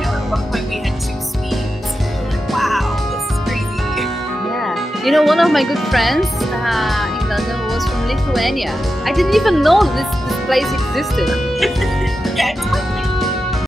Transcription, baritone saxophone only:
X:1
M:4/4
L:1/16
Q:"Swing" 1/4=123
K:B
V:1 name="Baritone saxophone" clef=bass
G,,3 z3 ^B,,2 z4 G,,2 D,,2 | ^E,,3 z3 G,,2 z6 G,,2 | B,,3 z3 B,,2 z4 A,,2 F,,2 | B,,2 z4 F,,2 G,,2 z4 F,,2 |
F,,2 z4 D,,2 F,,2 z4 F,,2 | B,,2 z4 ^E,,2 G,,2 z4 E,,2 | F,,2 z4 A,,2 G,,2 z4 F,,2 |]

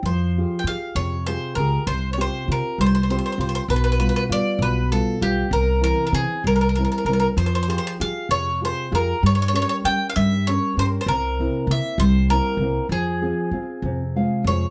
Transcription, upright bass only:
X:1
M:6/8
L:1/16
Q:3/8=65
K:Fm
V:1 name="Upright bass" clef=bass
F,,4 F, z F,,4 D,,2 | C,,4 C, z C,,4 C,,2 | =B,,,4 =B,, z B,,,4 B,,,2 | C,,4 C, z C,,4 C,,2 |
F,,4 F, z F,,4 F,,2 | G,,4 G, z G,,4 G,,2 | C,,4 C, z C,,4 C,,2 | F,,4 F, z F,,4 F,,2 |]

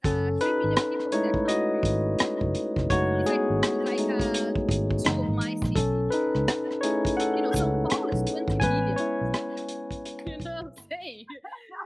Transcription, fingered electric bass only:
X:1
M:4/4
L:1/16
Q:"Swing 16ths" 1/4=84
K:F#dor
V:1 name="Fingered electric bass" clef=bass
F,,,2 z G,,, z6 G,,,2 z F,,, z ^E,,, | F,,,2 z G,,, z6 G,,,2 F,,, G,,, z ^A,,, | B,,,2 z C,, z6 C,,2 z B,,, z G,,, | A,,,2 z B,,, z6 B,,,2 =G,,, A,,, F,,,2 |]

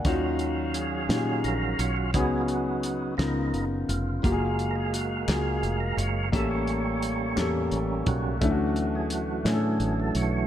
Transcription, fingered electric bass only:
X:1
M:6/8
L:1/8
Q:3/8=57
K:F#
V:1 name="Fingered electric bass" clef=bass
D,,3 A,, A,,, B,,, | C,,3 C,, F,,, E,,, | F,,,3 C,, E,,, F,,, | =A,,,3 =E,, A,,, B,,, |
=D,,3 =A,, =A,,, B,,, |]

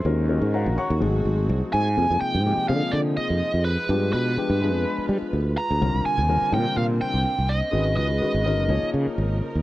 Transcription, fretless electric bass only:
X:1
M:4/4
L:1/16
Q:"Swing 16ths" 1/4=125
K:G#m
V:1 name="Fretless electric bass" clef=bass
D,,3 G,,2 A,,, z D,, G,,,2 G,,,2 ^B,,, z G,,2 | [K:Fdor] F,, F,, z A,,2 z D, z D,2 z F,, z F,,2 z | G,,2 =B,,2 z G,,2 F,, z2 G, z D,,2 z D,, | C,, C,, z E,,2 z B,, z B,,2 z C,, z C,,2 z |
A,,,2 _D,,2 z A,,,2 _G,,, D,, z _D, z A,,,2 z E,, |]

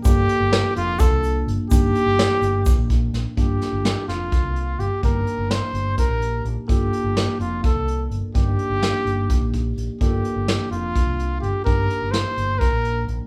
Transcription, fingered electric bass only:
X:1
M:7/8
L:1/16
Q:1/4=127
K:Gm
V:1 name="Fingered electric bass" clef=bass
G,,,2 z G,,,2 z F,,,2 z C,,3 G,,, z | G,,,2 z G,,,2 z G,,,2 z B,,,3 B,,, z | G,,,2 z G,,,2 z F,,,2 z C,,3 G,,, z | G,,,2 z G,,,2 z G,,,2 z B,,,3 B,,, z |
G,,,2 z G,,,2 z F,,,2 z C,,3 G,,, z | G,,,2 z G,,,2 z G,,,2 z B,,,3 B,,, z | G,,,2 z G,,,2 z F,,,2 z C,,3 G,,, z | G,,,2 z G,,,2 z G,,,2 z B,,,3 B,,, z |]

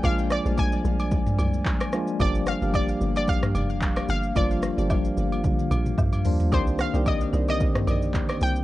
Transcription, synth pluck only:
X:1
M:4/4
L:1/16
Q:"Swing 16ths" 1/4=111
K:Gphr
V:1 name="Synth pluck"
f2 d2 a8- a2 z2 | d2 f2 d3 d f6 f2 | d12 z4 | c2 f2 e3 e6- e g2 |]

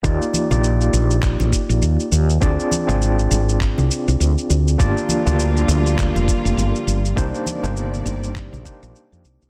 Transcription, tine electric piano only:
X:1
M:4/4
L:1/16
Q:"Swing 16ths" 1/4=101
K:Eb
V:1 name="Tine electric piano"
[B,EFGd]3 [B,EFGd] z12 | [CDFAd]3 [CDFAd] z12 | [B,DFGd]3 [B,DFGd] z12 | [B,DEGc]3 [B,DEGc] z6 [B,DEGc] z4 z |]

